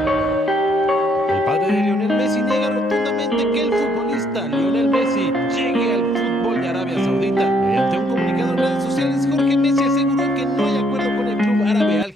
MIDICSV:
0, 0, Header, 1, 2, 480
1, 0, Start_track
1, 0, Tempo, 808625
1, 1009, Time_signature, 6, 3, 24, 8
1, 7140, End_track
2, 0, Start_track
2, 0, Title_t, "Clean electric guitar"
2, 0, Program_c, 0, 27
2, 0, Note_on_c, 0, 51, 56
2, 0, Note_on_c, 0, 63, 52
2, 42, Note_on_c, 0, 73, 53
2, 284, Note_on_c, 0, 67, 54
2, 520, Note_off_c, 0, 73, 0
2, 527, Note_on_c, 0, 73, 56
2, 758, Note_off_c, 0, 67, 0
2, 765, Note_on_c, 0, 67, 55
2, 768, Note_off_c, 0, 51, 0
2, 1004, Note_on_c, 0, 56, 59
2, 1008, Note_off_c, 0, 63, 0
2, 1008, Note_off_c, 0, 67, 0
2, 1009, Note_off_c, 0, 73, 0
2, 1245, Note_on_c, 0, 63, 57
2, 1487, Note_on_c, 0, 72, 59
2, 1729, Note_on_c, 0, 68, 58
2, 1969, Note_on_c, 0, 58, 59
2, 2202, Note_off_c, 0, 68, 0
2, 2209, Note_off_c, 0, 56, 0
2, 2209, Note_on_c, 0, 68, 61
2, 2450, Note_off_c, 0, 63, 0
2, 2450, Note_on_c, 0, 46, 59
2, 2451, Note_off_c, 0, 58, 0
2, 2451, Note_off_c, 0, 68, 0
2, 2468, Note_off_c, 0, 72, 0
2, 2688, Note_on_c, 0, 61, 58
2, 2929, Note_on_c, 0, 72, 62
2, 3174, Note_on_c, 0, 65, 59
2, 3414, Note_on_c, 0, 58, 62
2, 3650, Note_off_c, 0, 65, 0
2, 3651, Note_off_c, 0, 46, 0
2, 3653, Note_on_c, 0, 65, 61
2, 3890, Note_off_c, 0, 61, 0
2, 3891, Note_off_c, 0, 72, 0
2, 3893, Note_off_c, 0, 58, 0
2, 3893, Note_on_c, 0, 48, 63
2, 4135, Note_on_c, 0, 55, 62
2, 4153, Note_off_c, 0, 65, 0
2, 4374, Note_on_c, 0, 67, 67
2, 4613, Note_on_c, 0, 60, 61
2, 4852, Note_on_c, 0, 53, 60
2, 5084, Note_off_c, 0, 60, 0
2, 5091, Note_off_c, 0, 48, 0
2, 5091, Note_on_c, 0, 60, 60
2, 5329, Note_on_c, 0, 49, 62
2, 5330, Note_off_c, 0, 60, 0
2, 5331, Note_off_c, 0, 53, 0
2, 5331, Note_off_c, 0, 67, 0
2, 5332, Note_off_c, 0, 55, 0
2, 5570, Note_on_c, 0, 61, 59
2, 5805, Note_on_c, 0, 73, 60
2, 6047, Note_on_c, 0, 65, 59
2, 6284, Note_on_c, 0, 56, 59
2, 6516, Note_off_c, 0, 65, 0
2, 6523, Note_on_c, 0, 65, 64
2, 6526, Note_off_c, 0, 49, 0
2, 6757, Note_off_c, 0, 56, 0
2, 6764, Note_off_c, 0, 73, 0
2, 6764, Note_on_c, 0, 56, 61
2, 6765, Note_off_c, 0, 65, 0
2, 6767, Note_off_c, 0, 61, 0
2, 7006, Note_on_c, 0, 63, 63
2, 7140, Note_off_c, 0, 56, 0
2, 7140, Note_off_c, 0, 63, 0
2, 7140, End_track
0, 0, End_of_file